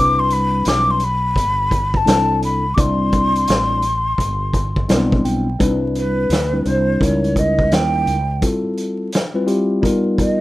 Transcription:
0.00 0.63 C2 loud
0.00 1.00 G3 medium
0.00 1.01 C4 medium
0.00 1.01 D4 medium
0.00 1.01 E4 medium
0.00 1.01 B4 medium
0.00 0.21 D6 loud
0.19 0.34 C6 loud
0.30 0.70 B5 medium
0.30 closed hi-hat medium
0.65 1.33 B1 loud
0.65 0.92 D6 loud
0.65 snare loud
0.65 closed hi-hat medium
0.91 1.05 C6 medium
1.00 closed hi-hat medium
1.04 1.98 B5 loud
1.36 2.03 G1 medium
1.36 kick medium
1.36 closed hi-hat medium
1.71 kick medium
1.71 closed hi-hat medium
1.94 2.44 A5 medium
1.94 kick medium
2.05 2.74 C2 medium
2.05 2.64 G3 medium
2.05 2.64 C4 medium
2.05 2.64 D4 medium
2.05 2.64 E4 medium
2.05 2.65 A4 medium
2.05 snare loud
2.05 closed hi-hat loud
2.43 2.76 B5 medium
2.43 closed hi-hat medium
2.74 3.45 C2 loud
2.74 3.83 G3 medium
2.74 3.83 C4 medium
2.74 3.83 D4 medium
2.74 3.83 E4 medium
2.74 3.83 D5 medium
2.74 2.82 D6 medium
2.74 kick loud
2.74 closed hi-hat medium
2.80 5.26 C6 loud
3.13 kick medium
3.13 closed hi-hat medium
3.36 closed hi-hat medium
3.48 4.16 A1 medium
3.48 snare loud
3.48 closed hi-hat loud
3.82 closed hi-hat medium
4.18 4.86 G1 medium
4.18 kick medium
4.18 closed hi-hat medium
4.54 kick medium
4.54 closed hi-hat medium
4.76 kick medium
4.88 5.24 B1 medium
4.88 5.47 G3 medium
4.88 5.47 C4 medium
4.88 5.47 D4 medium
4.88 5.47 E4 medium
4.88 4.98 A#4 medium
4.88 5.22 D5 medium
4.88 snare loud
4.88 closed hi-hat medium
4.96 5.51 B3 medium
5.12 kick medium
5.25 5.58 B1 medium
5.25 5.58 G5 medium
5.25 closed hi-hat medium
5.59 6.27 C2 loud
5.59 6.27 G3 medium
5.59 6.27 C4 medium
5.59 6.27 D4 medium
5.59 5.68 D#4 medium
5.59 6.27 B4 medium
5.59 kick loud
5.59 closed hi-hat medium
5.67 6.31 E4 medium
5.95 6.69 B4 medium
5.95 closed hi-hat medium
6.30 6.64 D2 medium
6.30 snare loud
6.30 closed hi-hat loud
6.53 6.63 G3 medium
6.53 6.63 C4 medium
6.53 6.63 D4 medium
6.53 6.63 E4 medium
6.53 6.63 B4 medium
6.65 6.99 C2 medium
6.65 6.99 G3 medium
6.65 7.01 C4 medium
6.65 7.01 D4 medium
6.65 7.00 E4 medium
6.65 7.02 C5 medium
6.65 7.04 C5 medium
6.65 closed hi-hat medium
7.00 7.68 C#2 loud
7.00 8.16 G3 medium
7.00 8.16 C#4 medium
7.00 8.16 D#4 medium
7.00 8.16 E4 medium
7.00 8.16 A#4 medium
7.00 7.40 C#5 medium
7.00 kick medium
7.00 closed hi-hat medium
7.24 closed hi-hat soft
7.36 7.75 D#5 medium
7.36 kick medium
7.36 closed hi-hat medium
7.59 kick medium
7.71 8.05 D#2 medium
7.71 8.43 G5 loud
7.71 snare loud
7.71 closed hi-hat medium
8.07 8.41 C#2 medium
8.07 closed hi-hat medium
8.41 9.09 G3 medium
8.41 9.09 C4 medium
8.41 9.10 E4 medium
8.41 9.10 F4 medium
8.41 9.10 A4 medium
8.41 kick loud
8.41 closed hi-hat medium
8.78 closed hi-hat medium
9.12 snare loud
9.12 closed hi-hat loud
9.34 9.44 G3 medium
9.34 9.45 C4 medium
9.34 9.45 E4 medium
9.34 9.45 F4 medium
9.34 9.45 B4 medium
9.46 9.81 G3 medium
9.46 9.83 C4 medium
9.46 9.83 E4 medium
9.46 9.82 F4 medium
9.46 9.83 G4 medium
9.46 closed hi-hat medium
9.82 10.41 G3 medium
9.82 10.41 B3 medium
9.82 10.41 D#4 medium
9.82 10.41 F4 medium
9.82 10.41 A#4 loud
9.82 kick medium
9.82 closed hi-hat medium
10.18 10.41 D#5 medium
10.18 kick medium
10.18 closed hi-hat medium

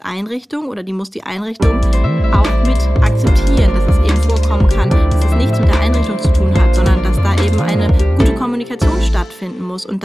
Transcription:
1.60 1.82 A1 loud
1.60 3.25 C3 medium
1.60 3.22 G3 medium
1.60 4.88 G3 medium
1.60 3.23 A3 medium
1.60 3.25 A3 medium
1.60 3.23 C4 medium
1.60 3.25 E4 medium
1.60 3.24 E4 medium
1.60 2.44 D5 loud
1.60 kick loud
1.60 closed hi-hat medium
1.83 2.05 A1 loud
1.83 closed hi-hat medium
1.93 2.65 C5 medium
1.93 closed hi-hat medium
2.03 2.20 E3 loud
2.03 2.23 E5 medium
2.19 2.34 A1 loud
2.24 3.96 E5 medium
2.34 2.77 A1 loud
2.34 kick medium
2.45 3.68 D5 medium
2.45 snare loud
2.45 clap medium
2.65 3.26 C5 medium
2.65 closed hi-hat medium
2.75 2.95 C2 loud
2.75 closed hi-hat medium
2.96 3.26 A2 loud
2.96 kick medium
3.06 closed hi-hat medium
3.24 3.56 G1 loud
3.24 8.16 D3 medium
3.24 4.86 G3 medium
3.24 4.87 A#3 medium
3.24 4.90 A#3 medium
3.24 4.88 D4 medium
3.24 4.90 F4 medium
3.24 4.88 F4 medium
3.24 4.09 C5 loud
3.24 kick loud
3.24 closed hi-hat medium
3.47 closed hi-hat medium
3.57 3.87 G1 loud
3.57 4.49 A#4 medium
3.57 kick medium
3.57 closed hi-hat medium
3.68 3.88 D5 medium
3.88 4.57 D2 loud
3.88 4.91 D5 medium
3.88 kick medium
4.09 5.21 C5 medium
4.09 snare loud
4.09 clap medium
4.09 closed hi-hat medium
4.16 closed hi-hat medium
4.23 closed hi-hat medium
4.30 closed hi-hat medium
4.36 closed hi-hat medium
4.43 closed hi-hat medium
4.50 6.62 A#4 medium
4.60 4.82 G1 loud
4.60 kick loud
4.71 7.06 G4 medium
4.71 closed hi-hat medium
4.81 4.91 D3 loud
4.90 5.11 D2 loud
4.90 6.52 F3 medium
4.90 8.17 F3 medium
4.90 6.54 A3 medium
4.90 6.52 A3 medium
4.90 6.53 D4 medium
4.90 6.54 E4 medium
4.90 6.53 E4 medium
4.90 5.73 D5 loud
4.90 kick loud
4.90 closed hi-hat medium
5.11 5.44 D2 loud
5.11 closed hi-hat medium
5.22 5.93 C5 medium
5.22 closed hi-hat medium
5.32 5.52 E5 medium
5.42 5.62 A2 loud
5.53 7.25 E5 medium
5.63 6.03 D2 loud
5.63 kick medium
5.73 6.96 D5 medium
5.73 snare loud
5.73 clap medium
5.94 6.55 C5 medium
5.94 closed hi-hat medium
6.04 closed hi-hat medium
6.25 6.47 D2 loud
6.25 kick medium
6.35 closed hi-hat medium
6.45 6.55 F2 loud
6.54 6.85 A#1 loud
6.54 7.56 F3 medium
6.54 7.56 A#3 medium
6.54 8.18 A#3 medium
6.54 7.57 D4 medium
6.54 8.18 F4 medium
6.54 7.57 F4 medium
6.54 6.84 C5 loud
6.54 kick loud
6.54 closed hi-hat medium
6.76 closed hi-hat medium
6.86 7.16 A1 loud
6.86 6.95 A#4 medium
6.86 kick medium
6.86 closed hi-hat medium
6.97 7.14 D5 medium
7.17 7.60 F2 loud
7.17 7.34 D5 medium
7.38 7.76 C5 medium
7.38 snare loud
7.38 clap medium
7.38 closed hi-hat medium
7.43 closed hi-hat medium
7.48 closed hi-hat medium
7.53 closed hi-hat soft
7.57 8.19 F3 soft
7.57 7.75 F3 loud
7.57 8.20 A#3 soft
7.57 8.20 D4 soft
7.57 8.20 F4 medium
7.57 closed hi-hat medium
7.69 closed hi-hat medium
7.74 7.88 F2 loud
7.79 7.96 A#4 medium
7.89 8.11 D2 loud
7.89 kick medium
7.99 8.16 G4 medium
7.99 closed hi-hat medium
8.10 8.19 F2 loud
8.20 8.31 A1 loud
8.20 8.39 C3 medium
8.20 8.39 G3 medium
8.20 8.31 G3 medium
8.20 8.39 A3 medium
8.20 8.31 A3 medium
8.20 8.31 C4 medium
8.20 8.39 E4 medium
8.20 8.31 E4 medium
8.20 8.31 A4 medium
8.20 kick loud
8.20 snare medium
8.81 9.20 A1 loud
8.81 9.01 G3 medium
8.81 9.01 A3 medium
8.81 9.01 C4 medium
8.81 9.01 E4 medium
8.81 9.01 A4 medium
8.81 kick loud
8.81 crash medium

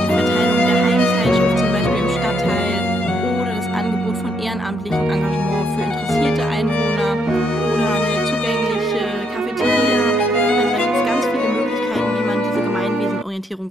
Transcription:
0.00 0.14 F#2 soft
0.00 0.15 A#3 soft
0.00 0.09 F#4 soft
0.00 0.10 D#5 soft
0.00 0.10 D#5 medium
0.08 1.22 G#2 medium
0.08 1.23 F#3 medium
0.08 1.23 B3 soft
0.08 1.23 B3 medium
0.08 1.23 F#4 soft
0.08 1.23 D#5 soft
0.08 0.96 F5 medium
0.99 1.27 D#5 medium
1.24 1.82 C#2 soft
1.24 1.86 F#3 medium
1.24 1.84 A#3 soft
1.24 1.88 A#3 medium
1.24 1.84 F#4 soft
1.24 1.84 C#5 soft
1.24 1.56 C#5 medium
1.57 1.88 D#5 medium
1.83 2.44 C#2 soft
1.83 2.47 F3 medium
1.83 2.44 B3 soft
1.83 2.49 B3 soft
1.83 2.44 F4 soft
1.83 2.45 C#5 soft
1.83 2.18 C#5 medium
2.16 2.46 F5 medium
2.44 3.05 F#2 soft
2.44 3.07 F#3 soft
2.44 3.05 A#3 soft
2.44 3.09 A#3 soft
2.44 3.06 F#4 soft
2.44 3.06 C#5 soft
2.44 3.09 F5 medium
3.06 4.86 F#2 soft
3.06 4.67 F#3 soft
3.06 4.87 A#3 soft
3.06 4.69 A#3 soft
3.06 4.87 F#4 soft
3.06 4.87 C#5 soft
3.06 4.30 F#5 medium
4.90 6.06 D#2 soft
4.90 6.06 A#3 soft
4.90 9.58 A#3 soft
4.90 6.06 F#4 soft
4.90 5.47 A#4 medium
4.90 6.07 D#5 soft
4.90 5.00 F#5 medium
5.22 5.92 G#5 medium
5.52 5.60 G#4 soft
5.80 5.88 F#4 soft
5.90 6.11 F#5 medium
6.08 7.24 D#2 soft
6.08 7.24 A#3 soft
6.08 7.24 G#4 soft
6.08 6.71 G#4 medium
6.08 6.26 F5 medium
6.08 7.25 F5 soft
6.25 6.38 D5 medium
6.39 6.47 D#5 medium
6.69 7.30 A#4 medium
6.69 6.97 D5 medium
6.98 7.06 A#4 medium
7.26 9.57 D#2 soft
7.26 9.57 A#3 soft
7.26 9.57 F#4 soft
7.26 7.57 F#4 medium
7.26 9.58 D#5 soft
7.26 9.29 D#5 medium
7.58 7.89 G#4 medium
7.87 8.16 A#4 medium
8.17 8.25 F#4 medium
8.45 8.76 A#4 medium
8.74 9.05 G#4 medium
9.03 9.62 F#4 medium
9.60 11.91 G#2 medium
9.60 11.92 B3 soft
9.60 11.92 B3 medium
9.60 11.92 G#4 soft
9.60 9.91 B4 medium
9.60 10.16 D#5 medium
9.60 11.92 D#5 soft
9.92 10.79 G#4 medium
10.20 10.26 G#5 medium
10.35 10.50 F5 medium
10.49 10.78 F#5 medium
10.77 11.39 F4 medium
10.77 10.84 F5 medium
10.94 11.07 C#5 medium
11.08 11.25 D#5 medium
11.23 11.37 B4 medium
11.38 11.97 D#4 soft
11.38 11.66 C#5 medium
11.68 11.96 B4 medium
11.95 12.53 A#2 soft
11.95 12.54 A#3 soft
11.95 13.23 D4 soft
11.95 12.54 F4 soft
11.95 12.57 B4 medium
11.95 12.54 D5 soft
12.55 13.23 A#2 soft
12.55 13.23 A#3 soft
12.55 13.23 F4 soft
12.55 13.23 A#4 soft
12.55 13.23 D5 soft

